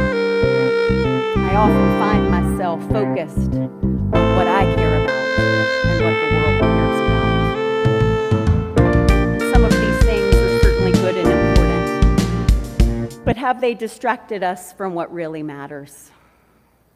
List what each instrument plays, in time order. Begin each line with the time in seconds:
Already playing: grand piano G3 D4 E4 C5, alto saxophone C5
0.13 alto saxophone A#4
0.43 fretless electric bass C3
0.89 fretless electric bass C2
1.04 fretless electric bass C3, alto saxophone A4
1.35 fretless electric bass C2, alto saxophone G4
1.51 fretless electric bass A#1
1.65 fretless electric bass C2, grand piano G3 D4 E4 A#4
1.74 grand piano C5
2.13 fretless electric bass C2
2.28 fretless electric bass C2
2.90 fretless electric bass C3
3.37 fretless electric bass C2
3.52 fretless electric bass C3
3.83 fretless electric bass C2
3.98 fretless electric bass G1
4.13 fretless electric bass A1, grand piano A3 C4 E4 C5, alto saxophone A4
4.60 fretless electric bass A1
4.76 fretless electric bass A1, alto saxophone A4
5.08 alto saxophone C5
5.37 fretless electric bass A2
5.84 fretless electric bass A1
5.99 fretless electric bass A2, alto saxophone A4
6.30 fretless electric bass A1
6.46 fretless electric bass G1
6.60 fretless electric bass A1, grand piano A3 C4 E4 A4, alto saxophone G4
7.08 fretless electric bass A1
7.23 fretless electric bass A1
7.55 alto saxophone A4
7.85 fretless electric bass A2, high tom
8.00 fretless electric bass A1, high tom
8.31 fretless electric bass A2, mid tom
8.47 fretless electric bass A1, mid tom
8.76 fretless electric bass A#1, grand piano A#3 D4 F4 C5, floor tom
8.85 grand piano D5
8.93 fretless electric bass A#1, floor tom
9.09 fretless electric bass A#1, alto saxophone G4, kick, closed hi-hat
9.40 alto saxophone A#4, closed hi-hat
9.55 fretless electric bass A#1, kick
9.70 fretless electric bass A#1, alto saxophone C5, snare, closed hi-hat
10.01 alto saxophone A#4, kick, closed hi-hat
10.17 closed hi-hat
10.32 fretless electric bass A#2, kick, closed hi-hat
10.48 closed hi-hat
10.63 kick, closed hi-hat
10.79 fretless electric bass A#1
10.94 fretless electric bass A#2, alto saxophone A4, snare, closed hi-hat
11.24 fretless electric bass D2, grand piano A#3 D4 F4 D5, alto saxophone G4, closed hi-hat
11.40 fretless electric bass A1
11.56 fretless electric bass A#1, kick, closed hi-hat
11.87 closed hi-hat
12.02 fretless electric bass A#1, kick
12.18 fretless electric bass A#1, snare, closed hi-hat
12.49 kick, closed hi-hat
12.64 closed hi-hat
12.80 fretless electric bass A#2, kick, closed hi-hat
13.10 closed hi-hat
13.26 fretless electric bass A#1